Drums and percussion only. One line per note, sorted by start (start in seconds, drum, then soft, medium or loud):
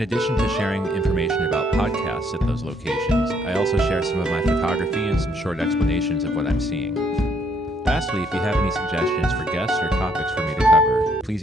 0.37 kick medium
1.05 kick medium
1.73 kick medium
2.41 kick medium
3.09 kick medium
3.77 kick medium
4.46 kick medium
5.14 kick medium
5.82 kick medium
6.50 kick medium
7.18 kick medium
7.87 kick medium
8.55 kick medium
9.23 kick medium
9.92 kick medium
10.60 kick medium